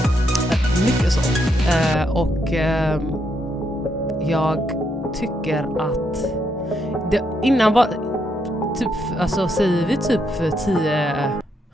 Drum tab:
CC |----------------|x---------------|----------------|----------------|
HH |xxoxxxoxxxoxxxox|x-xxxxxxxxx-xxxx|xxxxxxxxxxxxxxxx|xxxxxxxxxxxxxxxx|
SH |x-xxx-xxx-xxx-xx|---xx-xxx-xxx-xx|x-xxx-xxx-xxx-xx|x-xxx-xxx-xxx-xx|
SD |----oo------oo-o|----------------|----------------|----------------|
BD |o---o---o---o---|----------------|----------------|----------------|

CC |----------------|----------------|
HH |xxxxxxxxxxxxxxxx|xxxxxxxxxxxxxxxx|
SH |x-xxx-xxx-xxx-xx|x-xxx-xxx-xxx-xx|
SD |----------------|----------------|
BD |----------------|----------------|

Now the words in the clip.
eh, mycket sånt. Eh, och ehm, jag tycker att det, innan var, typ, alltså säger vi typ för 10